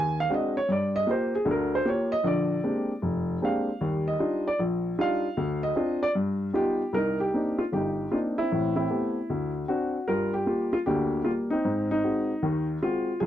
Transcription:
0.00 0.25 D#2 medium
0.00 0.18 G#5 loud
0.20 0.31 F5 medium
0.30 0.57 G#3 medium
0.30 0.57 C4 soft
0.30 0.57 D4 soft
0.30 0.57 F#4 medium
0.34 0.57 D#5 medium
0.57 0.69 C#5 medium
0.68 1.02 G2 medium
0.68 0.95 D5 medium
0.96 1.08 D#5 loud
1.07 1.34 A#3 medium
1.07 1.34 F4 soft
1.07 1.35 G4 medium
1.11 1.34 C5 medium
1.35 1.47 G#4 medium
1.45 1.80 D2 medium
1.45 1.80 D3 medium
1.51 1.74 A#4 medium
1.75 1.87 C5 medium
1.85 2.12 A#3 medium
1.85 2.12 F4 medium
1.85 2.13 G4 medium
1.85 2.12 C#5 medium
2.12 2.25 D#5 loud
2.24 2.58 A#1 medium
2.24 2.58 D3 medium
2.24 3.00 D5 medium
2.64 2.91 G#3 medium
2.64 2.91 A#3 soft
2.64 2.91 C4 medium
2.64 2.91 D4 soft
2.64 2.91 G4 medium
3.02 3.36 F1 medium
3.42 3.69 G#3 medium
3.42 3.69 A#3 medium
3.42 3.69 C4 medium
3.42 3.69 D4 medium
3.42 3.69 G4 medium
3.42 4.04 F5 medium
3.81 4.15 D#2 medium
3.81 4.15 G3 medium
4.08 4.43 D#5 medium
4.19 4.46 G3 medium
4.19 4.46 D4 soft
4.19 4.47 D#4 medium
4.19 4.47 F4 medium
4.48 4.59 D5 medium
4.59 4.93 A#1 medium
4.98 5.25 G3 medium
4.98 5.25 D4 medium
4.98 5.25 D#4 medium
4.98 5.25 F4 medium
4.98 5.60 F5 medium
5.37 5.71 D2 medium
5.63 5.99 D#5 medium
5.75 6.03 C4 medium
5.75 6.03 D4 medium
5.75 6.03 F4 medium
6.03 6.10 D5 loud
6.15 6.49 G2 medium
6.53 6.81 G3 medium
6.53 6.81 B3 medium
6.53 6.81 D#4 medium
6.53 6.81 F4 medium
6.53 6.95 G4 medium
6.93 7.27 C2 medium
6.93 7.33 D#4 medium
6.93 7.18 A#4 medium
7.20 7.60 G4 medium
7.34 7.60 A#3 soft
7.34 7.61 C4 soft
7.34 7.61 D4 soft
7.34 7.61 D#4 medium
7.59 7.64 F4 medium
7.72 8.06 G1 medium
7.72 8.12 D#4 medium
7.72 8.13 G4 medium
8.12 8.39 A#3 soft
8.12 8.39 C4 soft
8.12 8.39 D4 soft
8.12 8.39 D#4 medium
8.12 8.17 F4 medium
8.38 8.77 C4 medium
8.38 8.75 E4 medium
8.52 8.85 A1 medium
8.52 8.85 A2 medium
8.76 8.89 C4 medium
8.76 9.51 E4 medium
8.90 9.17 A3 soft
8.90 9.17 B3 soft
8.90 9.17 C4 soft
8.90 9.17 G4 medium
9.30 9.63 D2 medium
9.68 9.96 C4 medium
9.68 9.96 D4 soft
9.68 10.09 F#4 medium
10.08 10.42 G2 medium
10.08 10.42 G3 medium
10.08 10.46 F4 medium
10.08 10.32 A#4 medium
10.34 10.74 G4 medium
10.46 10.74 G3 soft
10.46 10.74 A#3 soft
10.46 10.71 F4 medium
10.73 10.78 F4 medium
10.86 11.21 D2 medium
10.86 11.21 D3 medium
10.86 11.24 A#3 medium
10.86 11.27 G4 medium
11.25 11.53 G3 soft
11.25 11.53 A#3 soft
11.25 11.30 F4 medium
11.50 11.63 C4 medium
11.50 11.87 D#4 medium
11.64 11.99 G#2 medium
11.64 11.91 C4 medium
11.91 12.03 C4 medium
11.91 12.65 D#4 medium
12.04 12.31 G#3 soft
12.04 12.31 C4 soft
12.04 12.31 F#4 medium
12.43 12.77 D#2 medium
12.43 12.77 D#3 medium
12.83 13.10 G#3 medium
12.83 13.10 C4 soft
12.83 13.19 F4 medium
12.83 13.10 F#4 medium
13.20 13.27 C#2 medium
13.20 13.27 F3 medium
13.20 13.27 F4 medium
13.20 13.27 G#4 medium

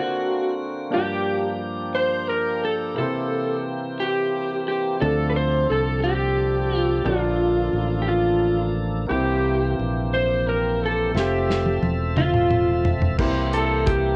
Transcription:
0.00 0.88 D3 soft
0.00 0.91 D3 soft
0.00 0.89 A#3 soft
0.00 4.96 A#3 soft
0.00 0.90 C4 soft
0.00 0.89 D4 soft
0.00 0.54 F#4 medium
0.00 0.60 F#4 medium
0.00 0.91 F#4 medium
0.00 0.95 F#4 soft
0.00 0.93 A4 soft
0.00 0.93 C5 medium
0.90 1.91 G2 soft
0.90 2.95 F3 soft
0.90 2.92 A#3 soft
0.90 2.92 D4 soft
0.90 2.94 D4 soft
0.90 2.93 F4 soft
0.90 4.97 G4 medium
0.90 1.57 G4 medium
0.90 2.93 G4 soft
0.95 1.00 C#5 soft
1.01 2.97 D5 medium
1.95 2.30 C5 medium
2.28 2.66 A#4 medium
2.28 2.61 A#4 medium
2.64 2.97 A4 medium
2.64 2.74 A4 medium
2.94 3.95 C3 soft
2.94 4.96 A#3 soft
2.94 4.96 C4 soft
2.94 4.97 E4 soft
2.94 4.98 G4 soft
2.94 3.61 A4 medium
2.99 5.00 E3 soft
2.99 7.02 C4 soft
2.99 3.62 A4 medium
2.99 4.98 C5 medium
4.00 4.67 G4 medium
4.00 4.64 G4 medium
4.68 5.01 G4 medium
4.68 5.04 G4 medium
5.00 5.65 D2 medium
5.00 6.00 D3 soft
5.00 9.05 F3 soft
5.00 7.01 C4 soft
5.00 7.03 D4 soft
5.00 7.01 D4 soft
5.00 7.02 F4 soft
5.00 9.05 A4 soft
5.00 5.26 A4 medium
5.00 5.39 A4 medium
5.00 7.03 A4 soft
5.05 7.03 D5 medium
5.30 5.36 B4 medium
5.36 5.71 C5 medium
5.36 5.69 C5 medium
5.70 7.02 C2 medium
5.70 6.06 A4 medium
5.70 6.03 A4 medium
6.04 6.77 G4 medium
6.04 7.08 G4 medium
6.77 7.05 F4 medium
7.04 7.69 A#1 medium
7.04 8.04 D3 soft
7.04 9.05 A#3 soft
7.04 11.11 A#3 soft
7.04 9.06 D4 soft
7.04 9.08 D4 soft
7.04 8.03 F4 medium
7.04 9.06 F4 soft
7.04 8.08 F4 medium
7.04 9.07 A4 soft
7.09 7.14 C#5 soft
7.16 9.11 D5 medium
7.73 9.05 A1 medium
8.02 8.08 G4 soft
8.08 8.72 F4 medium
9.07 9.74 C2 medium
9.07 10.08 C3 medium
9.07 11.12 E3 soft
9.07 11.09 A#3 soft
9.07 11.09 C4 soft
9.07 11.12 C4 soft
9.07 11.10 E4 soft
9.07 9.74 G4 medium
9.07 11.12 G4 medium
9.07 11.11 G4 soft
9.07 9.74 G4 medium
9.12 11.11 C5 medium
9.79 11.11 A#1 medium
10.14 10.48 C5 medium
10.47 10.84 A#4 medium
10.47 10.79 A#4 medium
10.83 11.15 A4 medium
10.83 11.18 A4 medium
11.11 11.78 F1 medium
11.11 13.13 A3 soft
11.11 13.14 C4 soft
11.11 13.15 F4 soft
11.11 13.15 E5 soft
11.15 13.17 F3 soft
11.15 13.17 C4 soft
11.15 11.80 G4 medium
11.15 13.17 A4 medium
11.15 13.16 C5 medium
11.15 13.17 E5 soft
11.15 snare soft
11.20 11.81 G4 medium
11.50 snare soft
11.66 high tom soft
11.82 13.14 E1 medium
11.82 high tom medium
12.17 12.90 F4 medium
12.17 mid tom medium
12.34 mid tom medium
12.51 mid tom medium
12.85 floor tom medium
13.02 floor tom medium
13.18 14.15 C2 medium
13.18 14.15 C3 medium
13.18 14.15 E3 medium
13.18 14.15 A#3 medium
13.18 14.15 A#3 soft
13.18 14.15 C4 medium
13.18 14.15 C4 soft
13.18 14.15 E4 medium
13.18 14.15 G4 medium
13.18 14.15 C5 medium
13.18 kick medium
13.18 crash medium
13.53 13.88 A4 medium
13.53 closed hi-hat soft
13.57 13.92 A4 medium
13.86 14.15 G4 medium
13.86 kick medium
13.86 closed hi-hat soft
13.91 14.15 G4 medium

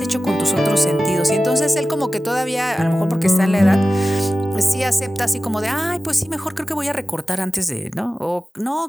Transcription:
0.00 0.55 G2 medium
0.00 0.52 B3 medium
0.00 0.26 D4 medium
0.00 0.26 A4 medium
0.26 0.57 D4 medium
0.26 0.56 G4 medium
0.56 3.53 D3 medium
0.56 3.53 E4 medium
0.56 0.98 A4 medium
0.56 1.29 D5 medium
0.99 3.53 A4 medium
1.29 3.53 E5 medium
2.78 3.23 E3 medium
3.24 3.57 F#3 medium
3.58 7.09 G2 medium
3.62 7.14 B3 medium
3.67 7.19 D4 medium
3.73 7.24 G4 soft

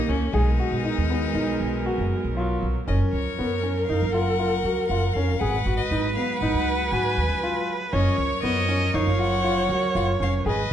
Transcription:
0.00 0.31 D#3 medium
0.00 0.30 A#3 loud
0.00 0.31 C#4 medium
0.00 0.11 D#4 medium
0.00 0.31 G4 medium
0.08 0.32 C#2 medium
0.08 0.22 C#4 medium
0.08 0.34 C#4 medium
0.33 0.57 B1 medium
0.33 2.84 F#3 medium
0.33 2.33 G#3 medium
0.33 2.85 B3 medium
0.33 2.36 D#4 medium
0.33 0.48 G#4 medium
0.33 2.85 A#4 medium
0.59 0.73 F#4 medium
0.71 0.83 B2 medium
0.85 0.98 D#4 medium
0.98 1.33 D#2 medium
1.10 1.24 B3 medium
1.34 1.58 B1 medium
1.34 1.62 D#4 medium
1.61 1.84 B1 medium
1.86 2.13 F#4 medium
1.98 2.10 F#1 medium
2.24 2.60 B1 medium
2.36 2.84 F#3 medium
2.36 2.64 F4 medium
2.62 2.74 B1 medium
2.88 2.99 F#1 medium
2.88 5.38 F3 medium
2.88 5.38 F#3 medium
2.88 3.15 C#4 medium
2.88 5.42 A#4 medium
2.88 5.39 A#4 medium
2.88 2.99 D#5 medium
3.12 3.25 C#2 medium
3.12 3.84 C#5 medium
3.39 3.86 F#2 medium
3.39 3.52 B3 medium
3.63 3.77 C#4 medium
3.86 4.00 F#2 medium
3.86 4.03 D#4 medium
3.86 4.14 F5 medium
4.02 4.61 F#1 medium
4.12 4.28 F4 medium
4.12 4.87 F#5 medium
4.39 4.53 F4 medium
4.64 4.76 C#2 medium
4.64 4.79 F#4 medium
4.87 5.13 F#1 medium
4.87 5.04 F4 medium
4.87 5.15 F#5 medium
5.13 5.39 F1 medium
5.13 5.30 C#4 medium
5.13 5.40 F5 medium
5.39 5.64 G#1 medium
5.39 5.54 G#4 medium
5.39 7.94 B4 loud
5.39 7.92 B4 medium
5.39 5.76 F#5 medium
5.43 7.92 F#3 medium
5.43 7.92 G#3 medium
5.66 5.78 G#1 medium
5.66 5.80 F#4 medium
5.77 6.13 D#5 medium
5.91 6.15 G#1 medium
5.91 6.05 D#4 medium
6.15 6.30 B3 medium
6.15 6.38 F5 medium
6.38 6.53 G#1 medium
6.38 6.69 D#4 medium
6.38 6.92 F#5 medium
6.54 6.90 C#2 medium
6.91 7.16 G#2 medium
6.91 7.20 F#4 medium
6.91 7.68 G#5 medium
7.17 7.29 D#2 medium
7.29 7.54 C#2 medium
7.43 7.70 F4 medium
7.92 8.05 F#1 medium
7.92 10.44 F3 medium
7.92 10.44 F#3 medium
7.92 8.20 C#4 medium
7.92 10.44 A#4 medium
7.92 8.42 C#5 loud
7.92 8.18 D#5 medium
8.17 8.30 C#2 medium
8.17 8.96 C#5 medium
8.43 8.91 F#2 medium
8.43 8.57 B3 medium
8.43 8.96 D#5 loud
8.69 8.82 C#4 medium
8.94 9.06 F#2 medium
8.94 9.08 D#4 medium
8.94 10.46 C#5 loud
8.94 9.20 F5 medium
9.07 9.66 F#1 medium
9.19 9.33 F4 medium
9.19 9.95 F#5 loud
9.44 9.58 F4 medium
9.69 9.82 C#2 medium
9.69 9.84 F#4 medium
9.95 10.19 F#1 medium
9.95 10.09 F4 medium
9.95 10.07 F#5 medium
10.20 10.44 F1 medium
10.20 10.34 C#4 medium
10.20 10.34 F5 medium
10.46 10.70 G#1 medium
10.46 10.72 F#3 medium
10.46 10.72 G#3 medium
10.46 10.60 G#4 medium
10.46 10.72 B4 medium
10.46 10.72 B4 loud
10.46 10.72 D#5 medium

